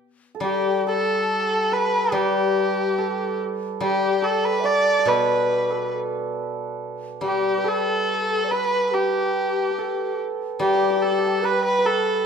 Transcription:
0.35 0.86 A4 soft
0.40 2.11 G3 medium
0.40 0.83 G4 medium
0.40 2.14 G4 medium
0.45 0.84 G4 medium
0.87 2.98 A4 medium
0.87 1.47 A4 medium
0.87 1.74 A4 medium
1.51 2.08 A4 medium
1.72 4.45 B4 medium
1.72 2.15 B4 medium
2.08 2.17 A4 soft
2.12 3.79 G3 medium
2.12 3.41 G4 medium
2.12 3.81 G4 medium
2.12 3.41 G4 medium
2.98 4.22 A4 medium
3.80 6.35 G3 medium
3.80 6.95 G4 medium
3.80 4.26 G4 medium
3.80 4.25 G4 medium
4.22 5.70 A4 medium
4.22 4.46 A4 medium
4.22 4.61 A4 medium
4.45 4.67 B4 medium
4.60 4.69 E5 medium
4.64 4.99 D5 medium
4.64 5.10 D5 medium
4.64 5.09 D5 medium
4.99 7.45 D5 medium
5.06 7.64 B2 medium
5.06 7.57 B4 medium
5.06 5.73 B4 medium
5.06 5.93 B4 medium
5.70 7.64 A4 medium
5.70 5.93 A4 medium
7.21 9.78 G3 soft
7.21 7.67 G4 medium
7.21 8.94 G4 medium
7.21 7.70 G4 medium
7.58 8.51 B4 medium
7.64 9.78 A4 medium
7.64 8.29 A4 medium
7.68 8.53 A4 medium
8.29 8.46 A4 medium
8.44 8.51 D5 medium
8.49 8.93 B4 medium
8.49 8.96 B4 medium
8.49 9.70 B4 medium
8.91 10.18 G4 medium
8.91 10.20 G4 medium
8.91 10.60 G4 medium
9.71 11.43 B4 soft
9.78 11.85 A4 medium
10.59 12.24 G3 medium
10.59 10.67 G4 medium
10.59 11.44 G4 medium
10.59 11.04 G4 medium
10.68 10.74 G4 soft
10.75 10.82 G4 soft
10.82 10.90 G4 soft
10.90 10.96 G4 soft
10.97 11.04 G4 soft
11.02 11.11 G4 soft
11.02 11.46 A4 medium
11.11 11.18 G4 soft
11.18 11.26 G4 medium
11.26 12.26 G4 soft
11.42 11.62 B4 medium
11.42 11.78 B4 medium
11.42 11.64 B4 medium
11.63 11.83 B4 medium
11.63 11.87 B4 medium
11.79 12.26 B4 soft
11.85 12.26 A4 medium
11.85 12.21 A4 medium
11.85 12.26 A4 medium
12.21 12.26 A4 soft

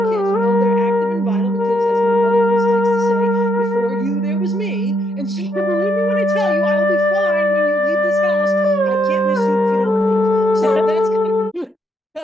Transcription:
0.00 7.37 G3 soft
0.00 0.20 A4 medium
0.18 0.38 G4 medium
0.37 1.22 A#4 medium
1.56 4.16 A#4 medium
5.52 8.66 D5 medium
7.38 11.52 G3 soft
8.65 8.84 C#5 medium
8.84 9.40 C5 medium
9.38 9.84 A#4 medium
9.85 11.52 A4 medium

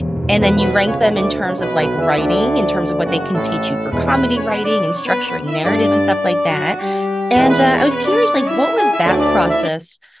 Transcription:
0.00 0.07 E2 loud
0.08 0.15 E2 loud
0.16 0.22 E2 loud
0.23 0.30 E2 loud
0.31 0.39 E2 loud
0.41 0.48 B1 loud
0.41 1.25 E2 loud
0.41 0.48 B2 loud
0.41 0.49 B3 loud
0.41 0.55 B4 loud
0.56 0.69 B1 medium
0.56 0.84 B2 loud
0.56 0.70 B3 medium
0.56 0.84 B4 loud
0.86 1.00 C#2 medium
0.86 1.00 C#3 medium
0.86 1.00 C#4 medium
0.86 0.93 C#5 medium
1.00 1.14 B1 medium
1.00 1.14 B2 medium
1.00 1.08 B3 loud
1.00 1.08 B4 medium
1.14 1.42 D2 loud
1.14 1.28 D3 medium
1.14 1.30 D4 medium
1.14 1.29 D5 loud
1.44 1.51 C#2 medium
1.44 1.58 C#3 medium
1.44 1.59 C#4 medium
1.44 1.53 C#5 medium
1.58 1.67 B1 medium
1.58 1.76 B2 loud
1.58 1.78 B3 loud
1.58 1.78 B4 loud
1.78 1.97 B1 medium
1.78 1.96 B2 medium
1.78 1.97 B3 medium
1.78 1.97 B4 medium
1.97 2.06 E2 loud
1.97 2.16 E3 loud
1.97 2.17 E4 loud
1.97 2.18 E5 loud
2.17 3.00 D2 loud
2.17 3.01 D3 loud
2.17 3.01 D4 loud
2.17 3.05 D5 loud
3.05 3.32 F#1 medium
3.05 3.18 F#2 medium
3.05 3.18 F#3 medium
3.05 3.32 F#4 loud
3.33 3.88 A1 medium
3.33 3.88 A2 loud
3.33 3.88 A3 medium
3.33 3.88 A4 loud
3.91 4.40 E2 medium
3.91 4.75 E2 loud
3.91 4.12 E3 medium
3.91 4.12 G#3 medium
3.91 3.99 B3 loud
3.91 3.98 B4 loud
4.06 4.19 B3 medium
4.06 4.33 B4 loud
4.36 4.49 C#4 medium
4.36 4.49 C#5 loud
4.49 4.64 B3 loud
4.49 4.64 B4 medium
4.63 4.90 D4 medium
4.63 4.91 D5 loud
4.93 4.99 C#4 medium
4.93 5.08 C#5 medium
5.05 5.24 B3 loud
5.05 5.25 B4 loud
5.27 5.44 B3 loud
5.27 5.36 B4 loud
5.46 5.65 E4 loud
5.46 5.56 E5 loud
5.63 6.12 G2 loud
5.63 5.85 D3 medium
5.63 5.85 A3 medium
5.63 6.45 D4 loud
5.63 6.46 D5 loud
6.48 6.61 F#3 loud
6.48 6.76 F#4 loud
6.79 7.32 G3 medium
6.79 7.35 G4 loud
7.34 7.82 E2 loud
7.34 8.16 E2 loud
7.34 7.55 E3 loud
7.34 7.55 G#3 loud
7.34 7.49 B3 loud
7.34 7.41 B4 loud
7.49 7.76 B3 loud
7.49 7.61 B4 loud
7.77 7.91 C#4 loud
7.77 7.90 C#5 loud
7.90 8.04 B4 loud
7.94 8.07 B3 loud
8.05 8.33 D4 loud
8.05 8.32 D5 loud
8.34 8.48 C#4 loud
8.34 8.49 C#5 loud
8.47 8.76 E4 loud
8.47 8.76 E5 loud
8.77 8.91 G#4 loud
8.77 8.90 G#5 loud
8.91 8.98 E4 loud
8.91 9.05 E5 loud
9.05 9.53 D2 loud
9.05 9.25 F#3 loud
9.05 9.25 A3 loud
9.05 9.11 D4 loud
9.05 9.12 D5 loud
9.17 9.45 D4 loud
9.17 9.46 D5 loud
9.47 9.61 E4 loud
9.47 9.63 E5 loud
9.63 9.69 D4 loud
9.63 9.69 D5 loud

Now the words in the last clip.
and then you rank them in terms of like writing in terms of what they can teach you for comedy writing and structuring narrative and stuff like that. And uh, I was curious, like, what was that process